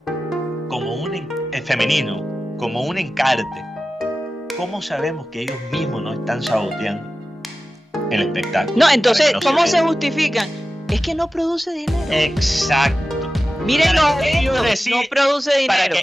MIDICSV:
0, 0, Header, 1, 6, 480
1, 0, Start_track
1, 0, Key_signature, -3, "major"
1, 0, Tempo, 491803
1, 71, Time_signature, 4, 2, 24, 8
1, 14390, End_track
2, 0, Start_track
2, 0, Title_t, "Synth arpeggio sound"
2, 0, Program_c, 0, 84
2, 11590, Note_on_c, 0, 75, 89
2, 11658, Note_off_c, 0, 75, 0
2, 11710, Note_on_c, 0, 79, 71
2, 11778, Note_off_c, 0, 79, 0
2, 12070, Note_on_c, 0, 75, 80
2, 12138, Note_off_c, 0, 75, 0
2, 12190, Note_on_c, 0, 79, 76
2, 12258, Note_off_c, 0, 79, 0
2, 12310, Note_on_c, 0, 86, 88
2, 12378, Note_off_c, 0, 86, 0
2, 12430, Note_on_c, 0, 87, 74
2, 12498, Note_off_c, 0, 87, 0
2, 12790, Note_on_c, 0, 86, 78
2, 12858, Note_off_c, 0, 86, 0
2, 12910, Note_on_c, 0, 87, 77
2, 12978, Note_off_c, 0, 87, 0
2, 13030, Note_on_c, 0, 75, 86
2, 13099, Note_off_c, 0, 75, 0
2, 13150, Note_on_c, 0, 79, 77
2, 13218, Note_off_c, 0, 79, 0
2, 13270, Note_on_c, 0, 85, 81
2, 13338, Note_off_c, 0, 85, 0
2, 13390, Note_on_c, 0, 89, 79
2, 13458, Note_off_c, 0, 89, 0
2, 13510, Note_on_c, 0, 77, 91
2, 13578, Note_off_c, 0, 77, 0
2, 13631, Note_on_c, 0, 84, 73
2, 13699, Note_off_c, 0, 84, 0
2, 13990, Note_on_c, 0, 77, 87
2, 14058, Note_off_c, 0, 77, 0
2, 14110, Note_on_c, 0, 84, 72
2, 14178, Note_off_c, 0, 84, 0
2, 14230, Note_on_c, 0, 85, 91
2, 14299, Note_off_c, 0, 85, 0
2, 14351, Note_on_c, 0, 89, 82
2, 14390, Note_off_c, 0, 89, 0
2, 14390, End_track
3, 0, Start_track
3, 0, Title_t, "Synth pluck"
3, 0, Program_c, 1, 84
3, 73, Note_on_c, 1, 67, 91
3, 312, Note_on_c, 1, 65, 92
3, 319, Note_off_c, 1, 67, 0
3, 792, Note_on_c, 1, 67, 85
3, 806, Note_off_c, 1, 65, 0
3, 1015, Note_off_c, 1, 67, 0
3, 1031, Note_on_c, 1, 67, 92
3, 1272, Note_on_c, 1, 70, 99
3, 1278, Note_off_c, 1, 67, 0
3, 1750, Note_on_c, 1, 72, 99
3, 1766, Note_off_c, 1, 70, 0
3, 2672, Note_off_c, 1, 72, 0
3, 3913, Note_on_c, 1, 75, 92
3, 4391, Note_on_c, 1, 70, 83
3, 4406, Note_off_c, 1, 75, 0
3, 4859, Note_off_c, 1, 70, 0
3, 4870, Note_on_c, 1, 70, 88
3, 5352, Note_on_c, 1, 72, 93
3, 5365, Note_off_c, 1, 70, 0
3, 5580, Note_off_c, 1, 72, 0
3, 5592, Note_on_c, 1, 72, 96
3, 6311, Note_on_c, 1, 75, 101
3, 6333, Note_off_c, 1, 72, 0
3, 6534, Note_off_c, 1, 75, 0
3, 6552, Note_on_c, 1, 77, 95
3, 7472, Note_off_c, 1, 77, 0
3, 7753, Note_on_c, 1, 68, 100
3, 7975, Note_off_c, 1, 68, 0
3, 7992, Note_on_c, 1, 65, 100
3, 8231, Note_on_c, 1, 70, 105
3, 8239, Note_off_c, 1, 65, 0
3, 8471, Note_on_c, 1, 67, 107
3, 8478, Note_off_c, 1, 70, 0
3, 9191, Note_on_c, 1, 65, 88
3, 9213, Note_off_c, 1, 67, 0
3, 9431, Note_on_c, 1, 63, 85
3, 9438, Note_off_c, 1, 65, 0
3, 11072, Note_off_c, 1, 63, 0
3, 11592, Note_on_c, 1, 67, 97
3, 11815, Note_off_c, 1, 67, 0
3, 11833, Note_on_c, 1, 65, 91
3, 12278, Note_off_c, 1, 65, 0
3, 12313, Note_on_c, 1, 67, 96
3, 12535, Note_off_c, 1, 67, 0
3, 12554, Note_on_c, 1, 67, 98
3, 12792, Note_on_c, 1, 70, 102
3, 12800, Note_off_c, 1, 67, 0
3, 13238, Note_off_c, 1, 70, 0
3, 13512, Note_on_c, 1, 73, 89
3, 13752, Note_on_c, 1, 72, 99
3, 13759, Note_off_c, 1, 73, 0
3, 14231, Note_on_c, 1, 73, 91
3, 14246, Note_off_c, 1, 72, 0
3, 14390, Note_off_c, 1, 73, 0
3, 14390, End_track
4, 0, Start_track
4, 0, Title_t, "Grand piano"
4, 0, Program_c, 2, 0
4, 65, Note_on_c, 2, 51, 61
4, 68, Note_on_c, 2, 58, 54
4, 70, Note_on_c, 2, 62, 59
4, 72, Note_on_c, 2, 65, 58
4, 75, Note_on_c, 2, 68, 67
4, 1714, Note_off_c, 2, 51, 0
4, 1716, Note_off_c, 2, 58, 0
4, 1717, Note_off_c, 2, 62, 0
4, 1718, Note_off_c, 2, 65, 0
4, 1719, Note_off_c, 2, 68, 0
4, 1746, Note_on_c, 2, 51, 63
4, 1749, Note_on_c, 2, 56, 56
4, 1751, Note_on_c, 2, 60, 56
4, 1754, Note_on_c, 2, 63, 54
4, 1756, Note_on_c, 2, 67, 67
4, 3192, Note_on_c, 2, 82, 65
4, 3415, Note_off_c, 2, 82, 0
4, 3431, Note_on_c, 2, 79, 63
4, 3630, Note_off_c, 2, 51, 0
4, 3631, Note_off_c, 2, 56, 0
4, 3633, Note_off_c, 2, 60, 0
4, 3634, Note_off_c, 2, 63, 0
4, 3635, Note_off_c, 2, 67, 0
4, 3654, Note_off_c, 2, 79, 0
4, 3671, Note_on_c, 2, 75, 67
4, 3894, Note_off_c, 2, 75, 0
4, 3906, Note_on_c, 2, 58, 64
4, 3913, Note_on_c, 2, 63, 56
4, 3916, Note_on_c, 2, 67, 64
4, 5555, Note_off_c, 2, 58, 0
4, 5558, Note_off_c, 2, 63, 0
4, 5560, Note_off_c, 2, 67, 0
4, 5585, Note_on_c, 2, 51, 60
4, 5588, Note_on_c, 2, 56, 58
4, 5591, Note_on_c, 2, 60, 56
4, 5593, Note_on_c, 2, 61, 57
4, 5595, Note_on_c, 2, 65, 68
4, 7470, Note_off_c, 2, 51, 0
4, 7471, Note_off_c, 2, 56, 0
4, 7472, Note_off_c, 2, 60, 0
4, 7474, Note_off_c, 2, 61, 0
4, 7475, Note_off_c, 2, 65, 0
4, 7747, Note_on_c, 2, 51, 60
4, 7749, Note_on_c, 2, 56, 59
4, 7752, Note_on_c, 2, 58, 59
4, 7754, Note_on_c, 2, 62, 59
4, 7756, Note_on_c, 2, 65, 70
4, 9395, Note_off_c, 2, 51, 0
4, 9396, Note_off_c, 2, 56, 0
4, 9398, Note_off_c, 2, 58, 0
4, 9399, Note_off_c, 2, 62, 0
4, 9400, Note_off_c, 2, 65, 0
4, 9427, Note_on_c, 2, 51, 63
4, 9429, Note_on_c, 2, 56, 59
4, 9432, Note_on_c, 2, 60, 58
4, 9433, Note_on_c, 2, 63, 55
4, 9436, Note_on_c, 2, 67, 69
4, 10605, Note_off_c, 2, 51, 0
4, 10606, Note_off_c, 2, 56, 0
4, 10607, Note_off_c, 2, 60, 0
4, 10608, Note_off_c, 2, 63, 0
4, 10610, Note_off_c, 2, 67, 0
4, 11588, Note_on_c, 2, 58, 71
4, 11590, Note_on_c, 2, 62, 64
4, 11591, Note_on_c, 2, 63, 66
4, 11593, Note_on_c, 2, 67, 77
4, 11931, Note_off_c, 2, 58, 0
4, 11932, Note_off_c, 2, 62, 0
4, 11933, Note_off_c, 2, 63, 0
4, 11934, Note_off_c, 2, 67, 0
4, 12068, Note_on_c, 2, 58, 68
4, 12070, Note_on_c, 2, 62, 64
4, 12072, Note_on_c, 2, 63, 61
4, 12073, Note_on_c, 2, 67, 77
4, 12412, Note_off_c, 2, 58, 0
4, 12412, Note_off_c, 2, 62, 0
4, 12413, Note_off_c, 2, 63, 0
4, 12414, Note_off_c, 2, 67, 0
4, 12547, Note_on_c, 2, 58, 81
4, 12549, Note_on_c, 2, 62, 74
4, 12551, Note_on_c, 2, 63, 79
4, 12552, Note_on_c, 2, 67, 87
4, 12891, Note_off_c, 2, 58, 0
4, 12892, Note_off_c, 2, 62, 0
4, 12893, Note_off_c, 2, 63, 0
4, 12893, Note_off_c, 2, 67, 0
4, 13028, Note_on_c, 2, 58, 74
4, 13029, Note_on_c, 2, 62, 67
4, 13031, Note_on_c, 2, 63, 63
4, 13033, Note_on_c, 2, 70, 83
4, 13267, Note_on_c, 2, 51, 74
4, 13268, Note_on_c, 2, 60, 72
4, 13269, Note_off_c, 2, 58, 0
4, 13270, Note_off_c, 2, 62, 0
4, 13270, Note_on_c, 2, 61, 72
4, 13271, Note_off_c, 2, 63, 0
4, 13271, Note_on_c, 2, 65, 71
4, 13272, Note_off_c, 2, 70, 0
4, 13272, Note_on_c, 2, 68, 89
4, 13845, Note_off_c, 2, 51, 0
4, 13846, Note_off_c, 2, 60, 0
4, 13847, Note_off_c, 2, 61, 0
4, 13847, Note_off_c, 2, 65, 0
4, 13848, Note_off_c, 2, 68, 0
4, 13988, Note_on_c, 2, 51, 83
4, 13989, Note_on_c, 2, 60, 77
4, 13990, Note_on_c, 2, 61, 77
4, 13992, Note_on_c, 2, 65, 76
4, 13993, Note_on_c, 2, 70, 93
4, 14331, Note_off_c, 2, 51, 0
4, 14332, Note_off_c, 2, 60, 0
4, 14332, Note_off_c, 2, 61, 0
4, 14333, Note_off_c, 2, 65, 0
4, 14334, Note_off_c, 2, 70, 0
4, 14390, End_track
5, 0, Start_track
5, 0, Title_t, "Supersaw synth"
5, 0, Program_c, 3, 81
5, 11591, Note_on_c, 3, 39, 80
5, 11591, Note_on_c, 3, 51, 73
5, 11591, Note_on_c, 3, 67, 89
5, 13254, Note_off_c, 3, 39, 0
5, 13254, Note_off_c, 3, 51, 0
5, 13254, Note_off_c, 3, 67, 0
5, 13270, Note_on_c, 3, 39, 77
5, 13270, Note_on_c, 3, 49, 73
5, 13270, Note_on_c, 3, 65, 72
5, 13270, Note_on_c, 3, 68, 86
5, 14390, Note_off_c, 3, 39, 0
5, 14390, Note_off_c, 3, 49, 0
5, 14390, Note_off_c, 3, 65, 0
5, 14390, Note_off_c, 3, 68, 0
5, 14390, End_track
6, 0, Start_track
6, 0, Title_t, "Drums"
6, 4393, Note_on_c, 9, 26, 118
6, 4490, Note_off_c, 9, 26, 0
6, 5349, Note_on_c, 9, 26, 106
6, 5447, Note_off_c, 9, 26, 0
6, 6312, Note_on_c, 9, 26, 112
6, 6410, Note_off_c, 9, 26, 0
6, 7269, Note_on_c, 9, 26, 100
6, 7367, Note_off_c, 9, 26, 0
6, 8231, Note_on_c, 9, 26, 114
6, 8329, Note_off_c, 9, 26, 0
6, 9189, Note_on_c, 9, 26, 106
6, 9287, Note_off_c, 9, 26, 0
6, 10152, Note_on_c, 9, 26, 112
6, 10250, Note_off_c, 9, 26, 0
6, 10630, Note_on_c, 9, 38, 86
6, 10631, Note_on_c, 9, 36, 107
6, 10728, Note_off_c, 9, 36, 0
6, 10728, Note_off_c, 9, 38, 0
6, 11590, Note_on_c, 9, 38, 51
6, 11590, Note_on_c, 9, 49, 92
6, 11591, Note_on_c, 9, 36, 100
6, 11688, Note_off_c, 9, 36, 0
6, 11688, Note_off_c, 9, 38, 0
6, 11688, Note_off_c, 9, 49, 0
6, 12070, Note_on_c, 9, 38, 56
6, 12071, Note_on_c, 9, 36, 103
6, 12167, Note_off_c, 9, 38, 0
6, 12168, Note_off_c, 9, 36, 0
6, 12548, Note_on_c, 9, 36, 114
6, 12550, Note_on_c, 9, 38, 60
6, 12646, Note_off_c, 9, 36, 0
6, 12648, Note_off_c, 9, 38, 0
6, 13030, Note_on_c, 9, 36, 107
6, 13030, Note_on_c, 9, 38, 65
6, 13128, Note_off_c, 9, 36, 0
6, 13128, Note_off_c, 9, 38, 0
6, 13510, Note_on_c, 9, 38, 74
6, 13510, Note_on_c, 9, 42, 69
6, 13511, Note_on_c, 9, 36, 106
6, 13608, Note_off_c, 9, 36, 0
6, 13608, Note_off_c, 9, 38, 0
6, 13608, Note_off_c, 9, 42, 0
6, 13627, Note_on_c, 9, 42, 58
6, 13725, Note_off_c, 9, 42, 0
6, 13751, Note_on_c, 9, 46, 70
6, 13848, Note_off_c, 9, 46, 0
6, 13870, Note_on_c, 9, 42, 50
6, 13967, Note_off_c, 9, 42, 0
6, 13988, Note_on_c, 9, 42, 74
6, 13989, Note_on_c, 9, 38, 75
6, 13991, Note_on_c, 9, 36, 112
6, 14085, Note_off_c, 9, 42, 0
6, 14087, Note_off_c, 9, 38, 0
6, 14088, Note_off_c, 9, 36, 0
6, 14111, Note_on_c, 9, 42, 51
6, 14209, Note_off_c, 9, 42, 0
6, 14229, Note_on_c, 9, 46, 67
6, 14327, Note_off_c, 9, 46, 0
6, 14348, Note_on_c, 9, 42, 45
6, 14390, Note_off_c, 9, 42, 0
6, 14390, End_track
0, 0, End_of_file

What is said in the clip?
como un en- eh, femenino, como un encarte, ¿cómo sabemos que ellos mismos no están saboteando el espectáculo? No, entonces, no ¿cómo se justifican? Es que no produce dinero. Exacto. Miren para los que ellos eventos, decir- no produce Para dinero.